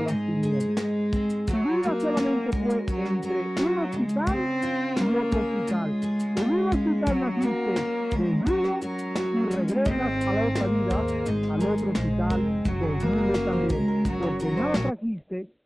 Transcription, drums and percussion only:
0.08 shaker
0.43 shaker
0.60 shaker
0.77 snare, shaker
1.13 kick, shaker
1.30 shaker
1.47 kick, shaker
1.83 shaker
2.00 shaker
2.17 snare, shaker
2.52 kick, shaker
2.70 shaker
2.88 kick, shaker
3.05 snare
3.23 shaker
3.57 snare, shaker
3.92 shaker
4.09 shaker
4.27 kick, shaker
4.62 shaker
4.97 snare, shaker
5.32 kick, shaker
5.68 shaker
6.02 shaker
6.20 shaker
6.37 snare, shaker
6.72 kick, shaker
7.07 kick, shaker
7.42 shaker
7.76 snare, shaker
8.11 kick, shaker
8.47 kick, shaker
8.64 snare
8.82 shaker
8.99 shaker
9.15 snare, shaker
9.51 shaker
9.68 shaker
9.85 kick, shaker
10.21 shaker
10.55 snare, shaker
10.91 kick, shaker
11.08 shaker
11.26 shaker
11.43 snare
11.60 shaker
11.78 shaker
11.95 snare, shaker
12.31 kick, shaker
12.65 kick, shaker
13.00 shaker
13.34 snare, shaker
13.69 kick, shaker
14.05 kick, shaker
14.22 snare
14.40 shaker
14.74 snare, shaker

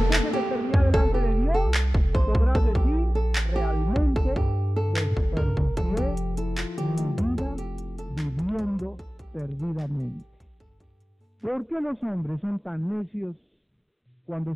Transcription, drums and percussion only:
0.13 clap
0.74 kick
0.94 kick
1.74 clap
1.94 kick
2.15 kick
2.35 kick
2.55 kick
2.75 kick
3.35 clap
3.96 kick
4.16 kick
4.36 kick
4.97 clap
5.17 kick
5.37 kick
5.57 kick
5.77 kick, closed hi-hat
5.97 kick, closed hi-hat
6.17 closed hi-hat
6.37 closed hi-hat
6.57 clap, closed hi-hat
6.78 closed hi-hat
6.98 closed hi-hat
7.18 kick, closed hi-hat
7.38 kick, closed hi-hat
7.58 closed hi-hat
7.78 closed hi-hat
7.98 closed hi-hat
8.18 clap, closed hi-hat
8.39 kick, closed hi-hat
8.59 kick, closed hi-hat
8.79 kick, closed hi-hat
8.99 kick, closed hi-hat
9.19 kick, closed hi-hat
9.39 closed hi-hat
9.59 closed hi-hat
9.80 clap, closed hi-hat
10.00 closed hi-hat
10.20 closed hi-hat
10.40 kick, closed hi-hat
10.60 kick, closed hi-hat
10.80 kick, closed hi-hat
11.00 closed hi-hat
11.21 open hi-hat
11.41 clap, closed hi-hat
11.61 kick, closed hi-hat
11.81 kick, closed hi-hat
12.01 kick, closed hi-hat
12.11 closed hi-hat

